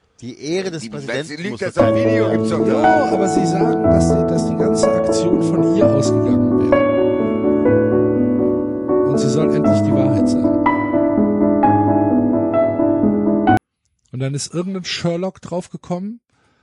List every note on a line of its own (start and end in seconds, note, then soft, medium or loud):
1.79 2.05 A2 soft
1.79 2.84 C#5 soft
2.04 2.29 E4 soft
2.04 2.29 A4 soft
2.32 2.74 A3 soft
2.59 3.06 E4 soft
2.59 3.06 A4 soft
2.84 3.84 F#5 medium
3.12 3.33 E4 soft
3.12 3.33 A4 soft
3.36 3.75 E3 soft
3.60 3.82 E4 soft
3.60 3.82 A4 soft
3.84 4.09 E2 soft
3.84 4.84 E5 soft
4.10 4.32 E4 soft
4.10 4.32 A4 soft
4.35 4.74 A3 soft
4.59 5.05 E4 soft
4.59 5.05 A4 soft
4.83 5.81 C#5 medium
5.08 5.31 E4 soft
5.08 5.31 A4 soft
5.33 5.72 E3 soft
5.58 5.79 E4 soft
5.58 5.79 A4 soft
5.81 6.05 A2 soft
5.81 6.75 D5 soft
6.05 6.27 D4 soft
6.05 6.27 F#4 soft
6.27 6.65 B3 soft
6.51 6.94 D4 soft
6.51 6.94 F#4 soft
6.72 7.67 C#5 medium
6.97 7.19 D4 soft
6.97 7.19 F#4 soft
7.20 7.58 A3 soft
7.43 7.65 D4 soft
7.43 7.66 F#4 soft
7.65 7.90 A2 soft
7.65 9.64 B4 soft
7.91 8.13 D4 soft
7.91 8.13 F#4 soft
8.16 8.54 B3 soft
8.39 8.84 D4 soft
8.39 8.84 F#4 soft
8.88 9.12 D4 soft
8.88 9.12 F#4 soft
9.14 9.56 A3 soft
9.40 9.63 D4 soft
9.40 9.64 F#4 soft
9.64 9.90 G#2 soft
9.64 10.67 E5 soft
9.91 10.15 D4 soft
9.91 10.14 E4 soft
10.18 10.58 B3 soft
10.44 10.89 D4 soft
10.44 10.89 E4 soft
10.66 11.62 B5 medium
10.93 11.14 D4 soft
10.93 11.14 E4 soft
11.17 11.54 G#3 soft
11.40 11.61 D4 soft
11.40 11.61 E4 soft
11.63 11.86 G#2 soft
11.63 12.55 G#5 medium
11.87 12.08 D4 soft
11.87 12.08 E4 soft
12.10 12.47 B3 soft
12.33 12.75 D4 soft
12.33 12.75 E4 soft
12.54 13.47 E5 medium
12.79 12.99 D4 soft
12.79 13.00 E4 soft
13.03 13.39 G#3 soft
13.26 13.46 D4 soft
13.26 13.46 E4 soft
13.47 13.57 A2 soft
13.47 13.57 F#5 medium